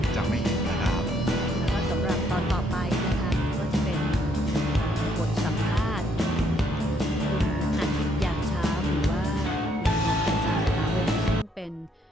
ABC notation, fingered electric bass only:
X:1
M:4/4
L:1/8
Q:1/4=147
K:A
V:1 name="Fingered electric bass" clef=bass
E,,, E,,, E,,, E,,, E,,,2 E,,,2 | E,,, E,,, E,,, E,,, E,,, E,,, B,,,2 | D,, D,, D,, D,, D,,2 D,, A,,, | A,,, A,,, A,,, A,,, A,,, A,,, E,,2 |
D,, D,, D,, D,, D,,2 D,,2 | D,, D,, D,, D,, D,, D,, z2 | A,,, A,,, A,,, A,,, A,,, A,,, A,,, A,,, |]